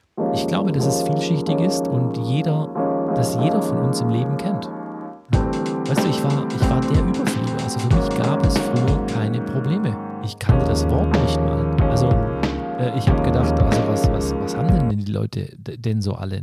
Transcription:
0.17 0.77 D#2 medium
0.17 0.78 F3 medium
0.17 0.78 G#3 medium
0.17 0.78 A#3 medium
0.17 0.79 C#4 loud
0.79 1.41 D#2 medium
0.79 1.41 F3 medium
0.79 1.41 G#3 medium
0.79 1.42 A#3 medium
0.79 1.42 C#4 loud
1.46 2.67 D#2 medium
1.46 2.67 F3 medium
1.46 2.68 G#3 medium
1.46 2.68 A#3 medium
1.46 2.68 C#4 loud
2.75 3.05 D#2 medium
2.75 3.05 F3 medium
2.75 3.06 G#3 medium
2.75 3.06 A#3 medium
2.75 3.06 C#4 loud
3.08 3.37 D#2 medium
3.08 3.37 F3 medium
3.08 3.38 G#3 medium
3.08 3.39 A#3 medium
3.08 3.39 C#4 loud
3.38 5.02 D#2 medium
3.38 5.03 F3 medium
3.38 5.03 G#3 medium
3.38 5.03 A#3 medium
3.38 5.04 C#4 loud
5.32 5.93 D2 medium
5.32 5.93 E3 medium
5.32 5.94 G3 medium
5.32 5.94 A3 medium
5.32 5.94 C4 medium
5.32 kick loud
5.32 closed hi-hat medium
5.53 closed hi-hat medium
5.66 closed hi-hat medium
5.86 closed hi-hat soft
5.95 6.57 D2 medium
5.95 6.57 E3 medium
5.95 6.57 G3 medium
5.95 6.58 A3 medium
5.95 6.58 C4 loud
5.95 snare loud
5.95 snare medium
5.95 closed hi-hat loud
6.18 closed hi-hat medium
6.30 closed hi-hat medium
6.50 closed hi-hat medium
6.60 7.82 D2 medium
6.60 7.82 E3 medium
6.60 7.83 G3 medium
6.60 7.83 A3 medium
6.60 7.83 C4 loud
6.60 kick medium
6.60 closed hi-hat loud
6.82 closed hi-hat soft
6.94 kick medium
6.94 closed hi-hat medium
7.14 closed hi-hat soft
7.27 snare loud
7.27 snare medium
7.27 closed hi-hat medium
7.47 closed hi-hat medium
7.59 closed hi-hat medium
7.79 closed hi-hat medium
7.91 8.20 G#2 medium
7.91 8.21 D#3 medium
7.91 8.21 F#3 medium
7.91 8.22 A#3 medium
7.91 8.22 C#4 medium
7.91 kick loud
7.91 closed hi-hat medium
8.11 closed hi-hat medium
8.21 8.53 G#2 medium
8.21 8.53 D#3 medium
8.21 8.53 F#3 medium
8.21 8.53 A#3 medium
8.21 8.54 C#4 loud
8.21 closed hi-hat medium
8.44 kick medium
8.44 closed hi-hat soft
8.56 10.20 G#2 medium
8.56 10.20 D#3 medium
8.56 10.20 F#3 medium
8.56 10.21 A#3 medium
8.56 10.21 C#4 loud
8.56 snare loud
8.56 snare medium
8.56 closed hi-hat medium
8.76 closed hi-hat medium
8.88 kick medium
8.88 closed hi-hat medium
9.08 closed hi-hat medium
10.49 12.06 D#2 loud
10.49 11.10 D#2 medium
10.49 11.10 F3 medium
10.49 11.10 G#3 medium
10.49 11.11 A#3 medium
10.49 11.11 C#4 loud
10.49 kick loud
11.11 11.73 D#2 medium
11.11 11.73 F3 medium
11.11 11.74 G#3 medium
11.11 11.74 A#3 medium
11.11 11.74 C#4 loud
11.11 snare loud
11.11 snare medium
11.78 12.99 D#2 medium
11.78 13.00 F3 medium
11.78 13.00 G#3 medium
11.78 13.00 A#3 medium
11.78 13.01 C#4 loud
11.78 kick medium
12.11 12.55 C#2 medium
12.11 kick medium
12.43 snare loud
12.43 snare medium
13.07 13.62 D#2 loud
13.07 13.38 D#2 medium
13.07 13.38 F3 medium
13.07 13.38 G#3 medium
13.07 13.38 A#3 medium
13.07 13.39 C#4 loud
13.07 kick loud
13.40 13.69 D#2 medium
13.40 13.70 F3 medium
13.40 13.70 G#3 medium
13.40 13.71 A#3 medium
13.40 13.71 C#4 loud
13.60 kick medium
13.71 14.91 D#2 medium
13.71 14.91 F3 medium
13.71 14.91 G#3 medium
13.71 14.91 A#3 medium
13.71 14.91 C#4 loud
13.71 snare loud
13.71 snare medium
14.04 14.31 C#2 medium
14.04 kick medium
14.56 muted upright bass stroke soft
14.69 14.91 D#2 medium
14.69 kick medium

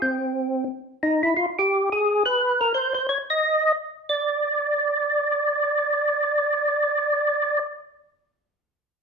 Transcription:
0.02 0.64 C4 medium
1.03 1.22 D#4 medium
1.23 1.34 E4 medium
1.36 1.46 F4 medium
1.59 1.89 G4 medium
1.92 2.23 G#4 medium
2.26 2.61 B4 medium
2.61 2.73 A#4 medium
2.74 2.93 C5 medium
2.94 3.07 C5 medium
3.09 3.18 C#5 medium
3.30 3.72 D#5 medium
4.09 7.59 D5 medium

